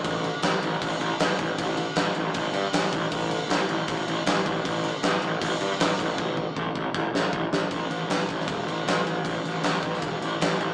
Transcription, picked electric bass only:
\new Staff \with { instrumentName = "Picked electric bass" } { \clef bass \time 4/4 \key c \major \tempo 4 = 157 a,,4 a,,8 a,,8 a,,8 a,,8 a,,8 a,,8 | a,,4 a,,8 a,,8 a,,8 g,8 a,,8 a,,8 | a,,4 a,,8 a,,8 a,,8 a,,8 a,,8 a,,8 | a,,4 a,,8 a,,8 a,,8 g,8 a,,8 a,,8 |
a,,4 a,,8 a,,8 a,,8 a,,8 a,,8 a,,8 | a,,8 a,,8 a,,8 a,,8 e,,8 a,,8 a,,8 a,,8 | a,,8 a,,8 a,,8 a,,8 e,,8 a,,8 a,,8 a,,8 | }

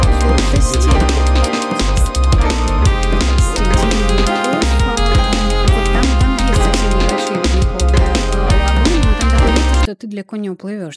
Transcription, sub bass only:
\new Staff \with { instrumentName = "Sub bass" } { \clef bass \time 4/4 \key f \dorian \tempo 4 = 170 c,4 g,,8 c,16 r16 c,2 | r4 g,,8 c,16 r16 c,8 c,8 bes,,8 g,,16 ees,16 | f,,4 c,8 f,,16 r16 f,,2 | r4 c,8 f,,16 r16 f,,8 f,,4. |
f,,4 c,8 f,,16 r16 f,,2 | r4 c,8 f,,16 r16 c,4 f,,4 | c,4 g,,8 c,16 r16 c,2 | }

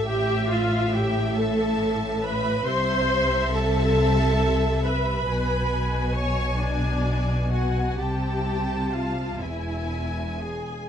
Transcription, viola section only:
\new Staff \with { instrumentName = "Viola section" } { \time 6/8 \key a \minor \tempo 4. = 45 g'8 f'8 g'8 a'4 b'8 | c''4 a'4. b'8~ | b'4 cis''8 d'4 fis'8 | g'4 f'8 e'4 gis'8 | }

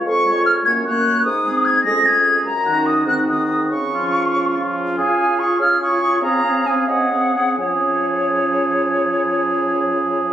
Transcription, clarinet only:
\new Staff \with { instrumentName = "Clarinet" } { \time 6/8 \key des \major \tempo 4. = 94 r8 f'4 des'8 des'4 | r8 c'4 des'8 des'4 | r8 des'4 c'8 c'4 | r8 des'4. des'4 |
f''4. des''4. | f''4. ees''8. r8. | des'2.~ | des'2. | }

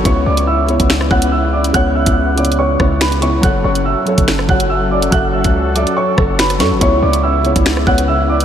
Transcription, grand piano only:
\new Staff \with { instrumentName = "Grand piano" } { \time 4/4 \key fis \minor \tempo 4 = 142 <cis'' cis'''>8 <d'' d'''>8 <e'' e'''>4. <fis'' fis'''>8 <e'' e'''>8 <d'' d'''>8 | <fis'' fis'''>8 <e'' e'''>4 <d'' d'''>8 <cis'' cis'''>4 <b' b''>8 <cis'' cis'''>8 | <fis'' fis'''>8 <cis'' cis'''>8 <e'' e'''>4. <fis'' fis'''>8 <e'' e'''>8 <d'' d'''>8 | <fis'' fis'''>8 <e'' e'''>4 <d'' d'''>8 <cis'' cis'''>4 <b' b''>8 <cis'' cis'''>8 |
<cis'' cis'''>8 <d'' d'''>8 <e'' e'''>4. <fis'' fis'''>8 <e'' e'''>8 <d'' d'''>8 | }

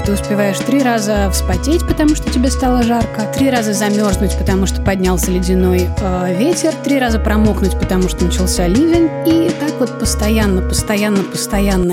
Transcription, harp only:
\new Staff \with { instrumentName = "Harp" } { \time 4/4 \key cis \dorian \tempo 4 = 81 cis8 e'8 b8 e'8 b8 e'8 b8 e'8 | cis8 e'8 b8 e'8 b8 e'8 b8 e'8 | cis8 dis'8 b8 dis'8 b8 dis'8 b8 dis'8 | cis8 dis'8 b8 dis'8 b8 dis'8 b8 dis'8 | }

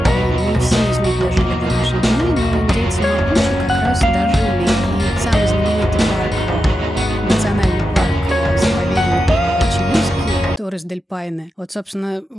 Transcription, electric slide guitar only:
\new Staff \with { instrumentName = "Electric slide guitar" } { \time 4/4 \key fis \major \tempo 4 = 91 b'4 r2. | r8 cis''4 fis''8 eis''2 | dis''2. r4 | r8 cis''4 fis''8 eis''2 | }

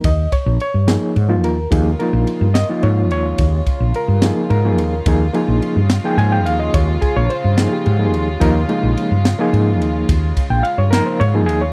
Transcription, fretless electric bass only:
\new Staff \with { instrumentName = "Fretless electric bass" } { \clef bass \time 6/8 \key ees \mixolydian \tempo 4. = 72 ees,8 r16 bes,,16 r16 g,8 r16 aes,8 ees,8 | ees,8 r16 bes,,16 r16 g,8 r16 aes,8 ees,8 | ees,8 r16 bes,,16 r16 g,8 r16 aes,8 ees,8 | ees,8 r16 bes,,16 r16 g,8 r16 aes,8 ees,8 |
ees,8 r16 bes,,16 r16 g,8 r16 aes,8 ees,8 | ees,8 r16 bes,,16 r16 g,8 r16 aes,8 ees,8 | ees,8 r16 bes,,16 r16 g,8 r16 aes,8 ees,8 | }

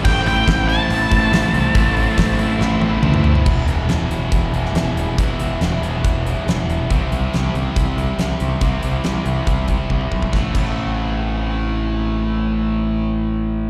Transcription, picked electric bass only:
\new Staff \with { instrumentName = "Picked electric bass" } { \clef bass \time 4/4 \key a \minor \tempo 4 = 140 a,,8 a,,8 a,,4 a,,8 a,,8 a,,8 c,8 | a,,4 a,,8 a,,8 a,,8 a,,8 d,4 | e,,8 e,,8 e,,8 e,,8 e,,8 e,,8 e,,8 e,,8 | e,,8 e,,8 e,,8 e,,8 e,,4 e,,8 e,,8 |
c,8 c,8 c,8 c,8 c,8 c,8 c,8 c,8 | c,8 c,8 c,8 c,8 c,4 c,8 b,,8 | a,,8 a,,2.~ a,,8~ | a,,1 | }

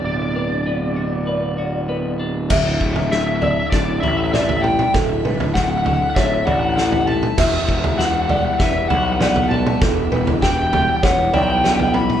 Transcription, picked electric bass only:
\new Staff \with { instrumentName = "Picked electric bass" } { \clef bass \time 4/4 \key d \major \tempo 4 = 98 d,,1 | d,,8 d,,4. d,,8 a,,4. | d,,8 d,,4. d,,8 a,,4. | e,,8 e,,4. e,,8 b,,4. |
e,,8 e,,4. e,,8 b,,4. | }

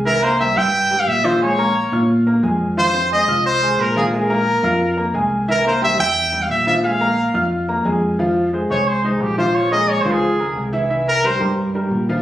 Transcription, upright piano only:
\new Staff \with { instrumentName = "Upright piano" } { \time 4/4 \key bes \dorian \tempo 4 = 177 <e e' e''>8 <bes bes' bes''>8 <g g' g''>8 <e' e'' e'''>4 <g g' g''>4 <f f' f''>8 | <aes aes' aes''>8 <bes bes' bes''>4 <f' f'' f'''>4 <bes bes' bes''>8 <aes aes' aes''>4 | <f f' f''>8 <c' c'' c'''>8 <aes aes' aes''>8 <f' f'' f'''>4 <aes aes' aes''>4 <f f' f''>8 | <aes aes' aes''>8 <bes bes' bes''>4 <f' f'' f'''>4 <bes bes' bes''>8 <aes aes' aes''>4 |
<e e' e''>8 <bes bes' bes''>8 <g g' g''>8 <e' e'' e'''>4 <g g' g''>4 <f f' f''>8 | <aes aes' aes''>8 <bes bes' bes''>4 <f' f'' f'''>4 <bes bes' bes''>8 <aes aes' aes''>4 | <f f' f''>4 <aes aes' c''>8 <aes aes' c''>4 <aes aes' c''>4 <f f' f''>8~ | <f f' f''>8 <aes aes' bes'>4 <f f' f''>4 <aes aes' bes'>4 <e e' e''>8 |
<e e' e''>4 <g g' bes'>8 <g g' bes'>4 <g g' bes'>4 <f f' f''>8 | }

